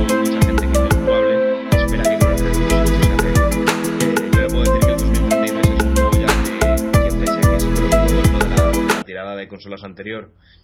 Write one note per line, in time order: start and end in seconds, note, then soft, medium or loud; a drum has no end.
0.00 1.70 A3 medium
0.00 1.70 C4 medium
0.00 6.90 E4 medium
0.09 0.25 A3 medium
0.09 0.25 C4 medium
0.09 0.25 E4 medium
0.09 0.21 C5 medium
0.09 0.25 C5 medium
0.09 closed hi-hat medium
0.09 high bongo medium
0.09 shaker medium
0.25 shaker medium
0.41 0.84 C2 loud
0.41 0.58 A3 loud
0.41 0.58 C4 medium
0.41 0.58 E4 medium
0.41 0.58 C5 loud
0.41 kick loud
0.41 high bongo medium
0.41 shaker medium
0.58 cross-stick loud
0.58 high bongo medium
0.58 shaker medium
0.74 0.86 D5 medium
0.74 closed hi-hat medium
0.74 shaker medium
0.90 1.05 A1 medium
0.90 1.07 A3 medium
0.90 1.07 C4 medium
0.90 1.07 E4 medium
0.90 1.07 C5 medium
0.90 kick medium
0.90 cross-stick medium
0.90 high bongo medium
0.90 shaker medium
1.07 1.53 C5 medium
1.72 2.00 E1 loud
1.72 4.31 E3 medium
1.72 2.17 G#3 loud
1.72 2.17 B3 medium
1.72 2.17 E4 medium
1.72 4.31 G#4 medium
1.72 4.31 B4 loud
1.72 2.17 B4 loud
1.72 1.84 D5 loud
1.72 kick loud
1.72 high bongo medium
1.72 shaker medium
1.88 shaker medium
2.05 2.17 E5 medium
2.05 closed hi-hat medium
2.05 shaker medium
2.21 2.63 E1 medium
2.21 2.37 G#3 medium
2.21 2.37 B3 medium
2.21 2.37 E4 medium
2.21 2.37 B4 medium
2.21 2.33 D5 medium
2.21 kick loud
2.21 shaker medium
2.37 shaker medium
2.54 shaker medium
2.70 2.98 G#1 loud
2.70 2.86 G#3 medium
2.70 2.86 B3 medium
2.70 2.86 E4 medium
2.70 2.86 B4 medium
2.70 2.82 E5 medium
2.70 closed hi-hat medium
2.70 shaker medium
2.86 shaker medium
3.02 3.31 E1 loud
3.02 3.19 G#3 loud
3.02 3.19 B3 medium
3.02 3.19 E4 medium
3.02 3.19 B4 loud
3.02 kick loud
3.02 high bongo medium
3.02 shaker medium
3.19 cross-stick loud
3.19 high bongo medium
3.19 shaker medium
3.35 3.47 D5 medium
3.35 kick medium
3.35 closed hi-hat medium
3.35 shaker medium
3.51 3.68 G#3 medium
3.51 3.68 B3 medium
3.51 3.68 E4 medium
3.51 3.68 B4 medium
3.51 high bongo medium
3.51 shaker medium
3.68 cross-stick loud
3.68 clap loud
3.68 shaker medium
3.84 high bongo medium
3.84 shaker medium
4.00 4.16 G#3 medium
4.00 4.17 B3 medium
4.00 4.17 E4 medium
4.00 4.17 B4 medium
4.00 closed hi-hat medium
4.00 low bongo medium
4.00 shaker medium
4.17 cross-stick loud
4.17 shaker medium
4.33 4.75 A1 loud
4.33 4.78 A3 medium
4.33 6.91 A3 medium
4.33 6.91 C4 medium
4.33 4.78 C4 medium
4.33 4.78 E4 medium
4.33 4.45 C5 loud
4.33 4.78 C5 loud
4.33 kick loud
4.33 high bongo medium
4.33 shaker medium
4.49 shaker soft
4.65 4.78 C5 medium
4.65 closed hi-hat medium
4.65 shaker medium
4.82 5.24 A1 loud
4.82 4.98 A3 medium
4.82 4.98 C4 medium
4.82 4.98 E4 medium
4.82 4.98 C5 medium
4.82 4.94 D5 medium
4.82 kick loud
4.82 shaker loud
4.98 shaker medium
5.15 shaker medium
5.31 5.47 A3 medium
5.31 5.47 C4 medium
5.31 5.47 E4 medium
5.31 5.47 C5 medium
5.31 5.43 E5 medium
5.31 closed hi-hat medium
5.31 shaker medium
5.47 shaker medium
5.63 6.05 C2 loud
5.63 5.79 A3 loud
5.63 5.80 C4 medium
5.63 5.80 E4 medium
5.63 5.80 C5 loud
5.63 kick loud
5.63 high bongo medium
5.63 shaker medium
5.80 cross-stick loud
5.80 high bongo medium
5.80 shaker medium
5.96 6.08 C5 medium
5.96 closed hi-hat medium
5.96 shaker medium
6.12 6.40 A1 loud
6.12 6.28 A3 medium
6.12 6.28 C4 medium
6.12 6.29 E4 medium
6.12 6.29 C5 medium
6.12 kick medium
6.12 high bongo medium
6.12 shaker medium
6.29 cross-stick loud
6.29 clap loud
6.29 shaker medium
6.45 high bongo medium
6.45 shaker medium
6.61 6.75 B1 medium
6.61 6.77 A3 medium
6.61 6.77 C4 medium
6.61 6.77 E4 medium
6.61 6.78 C5 medium
6.61 6.73 E5 medium
6.61 cross-stick loud
6.61 closed hi-hat medium
6.61 low bongo medium
6.61 shaker medium
6.77 shaker medium
6.93 7.22 E1 loud
6.93 9.02 E3 medium
6.93 7.39 G#3 loud
6.93 7.39 B3 medium
6.93 7.39 E4 medium
6.93 9.02 E4 medium
6.93 9.02 G#4 medium
6.93 9.02 B4 medium
6.93 7.39 B4 loud
6.93 7.06 D5 loud
6.93 kick loud
6.93 high bongo medium
6.93 shaker medium
7.10 shaker medium
7.27 7.39 E5 medium
7.27 closed hi-hat medium
7.27 shaker soft
7.42 7.85 E1 medium
7.42 7.59 G#3 medium
7.42 7.59 B3 medium
7.42 7.59 E4 medium
7.42 7.59 B4 medium
7.42 7.55 D5 medium
7.42 kick loud
7.42 shaker medium
7.59 shaker medium
7.76 shaker medium
7.91 8.20 G#1 loud
7.91 8.08 G#3 medium
7.91 8.08 B3 medium
7.91 8.08 E4 medium
7.91 8.08 B4 medium
7.91 8.04 E5 medium
7.91 closed hi-hat medium
7.91 shaker medium
8.08 shaker medium
8.24 8.52 E1 loud
8.24 8.40 G#3 loud
8.24 8.40 B3 medium
8.24 8.41 E4 medium
8.24 8.41 B4 loud
8.24 kick loud
8.24 high bongo medium
8.24 shaker medium
8.40 cross-stick loud
8.40 high bongo medium
8.40 shaker medium
8.57 8.69 D5 medium
8.57 kick loud
8.57 closed hi-hat medium
8.57 shaker medium
8.73 8.89 G#3 medium
8.73 8.89 B3 medium
8.73 8.89 E4 medium
8.73 8.90 B4 medium
8.73 high bongo medium
8.73 shaker medium
8.90 cross-stick loud
8.90 clap loud
8.90 shaker medium